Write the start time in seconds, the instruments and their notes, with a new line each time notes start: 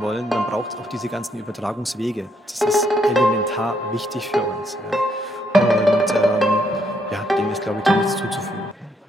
Already playing: shamisen F4
0.31 shamisen F4
0.71 shamisen F#4
0.97 shamisen G4
2.61 shamisen G#4
2.67 shamisen G#4
2.74 shamisen G#4
2.83 shamisen G#4
2.90 shamisen G#4
2.97 shamisen G#4
3.03 shamisen G#4
3.16 shamisen C5
4.34 shamisen G#4
4.67 shamisen G4
4.92 shamisen C5
5.55 shamisen D5, taiko rim, taiko high
5.61 shamisen D5
5.70 shamisen D5
5.78 shamisen D5
5.87 shamisen D5
5.93 shamisen D5
6.00 shamisen D5
6.10 shamisen D5
6.16 shamisen D5
6.23 shamisen D5
6.41 shamisen C5
6.73 taiko high
7.30 shamisen G4
7.43 shamisen G#4
7.86 shamisen G4, taiko rim, taiko high